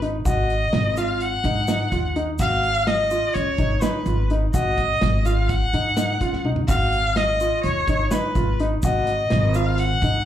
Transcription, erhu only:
0.28 0.99 D#5 medium
0.97 1.23 F5 medium
1.21 2.16 F#5 loud
2.40 2.88 F5 loud
2.87 3.35 D#5 medium
3.34 3.83 C#5 loud
3.82 4.30 B4 medium
4.54 5.27 D#5 medium
5.25 5.51 F5 medium
5.49 6.45 F#5 loud
6.67 7.18 F5 loud
7.16 7.63 D#5 medium
7.64 8.13 C#5 medium
8.11 8.59 B4 medium
8.83 9.57 D#5 medium
9.55 9.80 F5 medium
9.79 10.25 F#5 loud

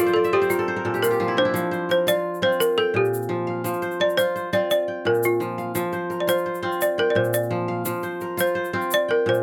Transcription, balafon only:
0.00 0.15 F4 medium
0.14 0.32 A4 medium
0.33 0.51 G4 medium
0.50 0.66 F4 medium
1.03 1.39 A#4 medium
1.38 1.87 C5 loud
1.91 2.09 C5 loud
2.08 2.44 D5 loud
2.43 2.61 C5 loud
2.60 2.78 A#4 medium
2.78 2.96 A4 loud
2.96 3.45 G4 medium
4.01 4.19 D5 loud
4.17 4.54 C5 loud
4.53 4.69 D5 loud
4.71 5.07 D5 medium
5.07 5.24 A#4 medium
5.25 6.08 F4 medium
6.20 6.28 D5 medium
6.29 6.82 C5 loud
6.82 6.99 D5 medium
6.99 7.12 A#4 medium
7.10 7.15 D5 medium
7.16 7.34 C5 medium
7.34 7.50 D5 medium
8.40 8.93 C5 medium
8.94 9.10 D5 loud
9.11 9.27 A#4 medium
9.29 9.42 C5 medium

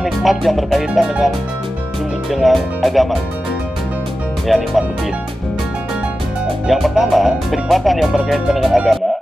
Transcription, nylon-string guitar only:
0.11 0.69 A#2 medium
0.11 0.37 G#3 medium
0.11 0.37 C#4 medium
0.11 0.37 F4 medium
0.41 0.70 G#3 medium
0.41 0.70 C#4 medium
0.41 0.70 F4 medium
0.72 1.30 F3 medium
0.88 1.13 G#3 medium
0.88 1.13 C#4 medium
0.88 1.14 F4 medium
1.17 1.58 G3 medium
1.17 1.58 A#3 medium
1.17 1.58 E4 medium
1.33 1.91 C3 medium
1.63 2.04 G3 medium
1.63 2.04 A#3 medium
1.63 2.05 E4 medium
1.94 2.52 G2 soft
2.10 2.35 G3 medium
2.10 2.35 A#3 medium
2.10 2.36 E4 medium
2.39 2.80 D#3 medium
2.39 2.80 A#3 medium
2.39 2.80 C4 medium
2.55 3.13 F2 medium
3.00 3.41 D#3 medium
3.00 3.41 A#3 medium
3.00 3.41 C4 medium
3.16 3.74 C3 medium
3.46 3.64 D#3 medium
3.46 3.64 A#3 medium
3.46 3.65 C4 medium
3.77 4.34 F2 medium
3.77 4.02 D#3 medium
3.77 4.02 A#3 medium
3.77 4.03 C4 medium
4.06 4.35 D#3 medium
4.06 4.35 A#3 medium
4.06 4.35 C4 medium
4.38 4.95 C3 medium
4.53 4.78 D#3 medium
4.53 4.79 A#3 medium
4.53 4.79 C4 medium
4.82 5.38 F3 medium
4.82 5.38 G#3 medium
4.82 5.39 C#4 medium
4.98 5.56 A#2 medium
5.42 5.84 F3 medium
5.42 5.84 G#3 medium
5.42 5.84 C#4 medium
5.59 6.17 F2 medium
5.89 6.15 F3 medium
5.89 6.15 G#3 medium
5.89 6.15 C#4 medium
6.20 6.78 G#2 medium
6.20 6.46 F#3 medium
6.20 6.46 C4 medium
6.20 6.46 D#4 medium
6.49 6.91 F#3 soft
6.49 6.91 C4 medium
6.49 6.91 D#4 medium
6.80 7.38 D#3 soft
6.96 7.21 F#3 medium
6.96 7.22 C4 medium
6.96 7.22 D#4 medium
7.24 7.81 F3 medium
7.24 7.81 C4 medium
7.24 7.82 C#4 medium
7.41 7.99 G#2 medium
7.85 8.27 F3 medium
7.85 8.27 C4 medium
7.85 8.27 C#4 medium
8.02 8.60 G#2 medium
8.31 8.50 F3 medium
8.31 8.50 C4 medium
8.31 8.50 C#4 medium
8.62 8.97 G2 medium
8.62 8.81 F3 medium
8.62 8.81 B3 medium
8.62 8.81 D4 medium
8.92 8.97 F3 medium
8.92 8.97 B3 medium
8.92 8.97 D4 medium

